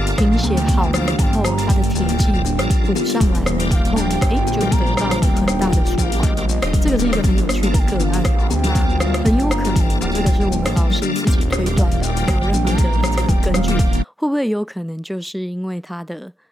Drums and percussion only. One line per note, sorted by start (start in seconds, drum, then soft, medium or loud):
0.07 closed hi-hat soft
0.07 shaker soft
0.18 kick loud
0.18 cross-stick medium
0.18 closed hi-hat medium
0.18 muted conga soft
0.18 shaker medium
0.33 shaker soft
0.43 muted conga medium
0.43 high conga medium
0.43 shaker medium
0.57 closed hi-hat soft
0.57 low conga medium
0.57 shaker soft
0.68 kick loud
0.68 closed hi-hat medium
0.68 muted conga soft
0.68 high conga loud
0.68 shaker medium
0.83 shaker soft
0.93 cross-stick medium
0.93 muted conga soft
0.93 low conga medium
0.93 shaker medium
1.08 cross-stick medium
1.08 closed hi-hat soft
1.08 shaker soft
1.19 kick loud
1.19 closed hi-hat medium
1.19 high conga medium
1.19 shaker medium
1.33 closed hi-hat soft
1.33 muted conga medium
1.33 shaker soft
1.44 cross-stick medium
1.44 high conga medium
1.44 shaker medium
1.58 closed hi-hat soft
1.58 muted conga soft
1.58 shaker soft
1.69 kick loud
1.69 closed hi-hat medium
1.69 shaker medium
1.83 closed hi-hat soft
1.83 muted conga medium
1.83 shaker soft
1.96 shaker medium
2.09 closed hi-hat soft
2.09 high conga medium
2.09 shaker soft
2.19 kick loud
2.19 closed hi-hat medium
2.19 muted conga soft
2.19 shaker medium
2.35 shaker soft
2.45 muted conga medium
2.45 shaker medium
2.59 cross-stick medium
2.59 closed hi-hat soft
2.59 shaker soft
2.70 kick loud
2.70 closed hi-hat medium
2.70 shaker medium
2.84 low conga medium
2.84 shaker soft
2.95 muted conga medium
2.95 high conga medium
2.95 shaker medium
3.10 closed hi-hat soft
3.10 shaker soft
3.20 kick loud
3.20 closed hi-hat medium
3.20 high conga medium
3.20 shaker medium
3.35 closed hi-hat soft
3.35 muted conga medium
3.35 shaker soft
3.46 cross-stick medium
3.46 high conga medium
3.46 shaker medium
3.60 closed hi-hat soft
3.60 muted conga soft
3.60 shaker soft
3.71 kick loud
3.71 closed hi-hat medium
3.71 shaker medium
3.85 closed hi-hat soft
3.85 muted conga medium
3.85 shaker soft
3.97 shaker medium
4.11 closed hi-hat soft
4.11 shaker soft
4.21 kick loud
4.21 cross-stick medium
4.21 closed hi-hat medium
4.21 muted conga soft
4.21 shaker soft
4.36 shaker soft
4.46 muted conga medium
4.46 high conga medium
4.46 shaker medium
4.61 closed hi-hat soft
4.61 low conga loud
4.61 shaker soft
4.72 kick loud
4.72 closed hi-hat medium
4.72 muted conga soft
4.72 high conga loud
4.72 shaker medium
4.86 shaker soft
4.97 cross-stick medium
4.97 muted conga medium
4.97 low conga medium
4.97 shaker medium
5.11 cross-stick medium
5.11 closed hi-hat soft
5.11 shaker soft
5.22 kick loud
5.22 closed hi-hat medium
5.22 high conga medium
5.22 shaker medium
5.37 closed hi-hat soft
5.37 muted conga medium
5.37 shaker soft
5.48 cross-stick loud
5.48 high conga medium
5.48 shaker medium
5.61 closed hi-hat soft
5.61 muted conga soft
5.61 low conga medium
5.61 shaker soft
5.73 kick loud
5.73 closed hi-hat medium
5.73 shaker medium
5.87 closed hi-hat soft
5.87 muted conga medium
5.87 shaker soft
5.98 kick medium
5.98 shaker medium
6.12 closed hi-hat soft
6.12 high conga medium
6.12 shaker soft
6.23 kick loud
6.23 closed hi-hat medium
6.23 muted conga soft
6.23 shaker medium
6.37 closed hi-hat soft
6.37 shaker soft
6.49 muted conga medium
6.49 shaker medium
6.62 cross-stick loud
6.62 closed hi-hat soft
6.62 shaker soft
6.73 kick loud
6.73 closed hi-hat medium
6.73 muted conga soft
6.73 shaker medium
6.87 closed hi-hat soft
6.87 low conga loud
6.87 shaker soft
6.99 muted conga medium
6.99 high conga medium
6.99 shaker medium
7.13 cross-stick medium
7.13 closed hi-hat soft
7.13 shaker soft
7.23 kick loud
7.23 closed hi-hat medium
7.23 high conga medium
7.23 shaker medium
7.37 closed hi-hat soft
7.37 muted conga medium
7.37 shaker soft
7.49 cross-stick loud
7.49 high conga medium
7.49 shaker loud
7.63 closed hi-hat soft
7.63 muted conga soft
7.63 shaker soft
7.74 kick loud
7.74 closed hi-hat medium
7.74 shaker medium
7.88 closed hi-hat soft
7.88 muted conga medium
7.88 shaker soft
8.00 shaker medium
8.13 closed hi-hat soft
8.13 shaker soft
8.24 kick loud
8.24 cross-stick loud
8.24 closed hi-hat medium
8.24 muted conga soft
8.24 shaker medium
8.39 shaker soft
8.50 muted conga medium
8.50 high conga medium
8.50 shaker medium
8.64 closed hi-hat soft
8.64 low conga loud
8.64 shaker soft
8.75 kick loud
8.75 closed hi-hat medium
8.75 muted conga soft
8.75 high conga loud
8.75 shaker medium
8.90 shaker soft
9.00 cross-stick loud
9.00 muted conga medium
9.00 low conga loud
9.00 shaker medium
9.14 cross-stick medium
9.14 closed hi-hat soft
9.14 shaker soft
9.25 kick loud
9.25 closed hi-hat medium
9.25 high conga loud
9.25 shaker medium
9.38 closed hi-hat soft
9.38 muted conga medium
9.38 shaker soft
9.50 cross-stick loud
9.50 high conga medium
9.50 shaker loud
9.64 closed hi-hat soft
9.64 muted conga soft
9.64 shaker soft
9.76 kick loud
9.76 closed hi-hat medium
9.76 shaker medium
9.90 closed hi-hat soft
9.90 muted conga medium
9.90 shaker soft
10.02 shaker loud
10.14 closed hi-hat soft
10.14 high conga medium
10.14 shaker soft
10.26 kick loud
10.26 closed hi-hat medium
10.26 muted conga soft
10.26 shaker medium
10.41 shaker soft
10.52 muted conga medium
10.52 shaker loud
10.66 cross-stick loud
10.66 closed hi-hat soft
10.66 shaker soft
10.76 kick loud
10.76 closed hi-hat medium
10.76 muted conga soft
10.76 shaker medium
10.90 low conga loud
10.90 shaker soft
11.02 muted conga medium
11.02 high conga medium
11.02 shaker loud
11.16 closed hi-hat soft
11.16 shaker soft
11.27 kick loud
11.27 closed hi-hat medium
11.27 high conga loud
11.27 shaker medium
11.41 closed hi-hat soft
11.41 muted conga medium
11.41 shaker soft
11.52 cross-stick loud
11.52 high conga medium
11.52 shaker loud
11.66 closed hi-hat soft
11.66 muted conga soft
11.66 shaker soft
11.77 kick loud
11.77 closed hi-hat medium
11.77 shaker medium
11.91 closed hi-hat soft
11.91 muted conga medium
11.91 shaker soft
12.03 shaker loud
12.17 closed hi-hat soft
12.17 shaker soft
12.28 kick loud
12.28 cross-stick loud
12.28 closed hi-hat medium
12.28 muted conga soft
12.28 shaker medium
12.43 shaker soft
12.53 muted conga medium
12.53 high conga medium
12.53 shaker loud
12.67 closed hi-hat soft
12.67 low conga loud
12.67 shaker soft
12.78 kick loud
12.78 closed hi-hat medium
12.78 muted conga soft
12.78 high conga loud
12.78 shaker medium
12.93 shaker soft
13.03 cross-stick loud
13.03 muted conga medium
13.03 low conga loud
13.03 shaker loud
13.18 cross-stick medium
13.18 closed hi-hat soft
13.18 shaker soft
13.29 kick loud
13.29 closed hi-hat medium
13.29 high conga medium
13.29 shaker medium
13.43 closed hi-hat soft
13.43 muted conga soft
13.43 shaker soft
13.54 cross-stick medium
13.54 high conga medium
13.54 shaker loud
13.68 closed hi-hat soft
13.68 muted conga soft
13.68 low conga medium
13.68 shaker soft
13.79 kick loud
13.79 closed hi-hat medium
13.79 shaker medium
13.93 closed hi-hat soft
13.93 muted conga soft
13.93 shaker soft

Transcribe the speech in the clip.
贫血好了以后，他的铁剂补上来了以后呢，诶，就得到了很大的舒缓哦。这个是一个很有趣的个案哦，他很有可能哦，这个是我们老师自己推断的，没有任何的这个根据。会不会有可能就是因为他的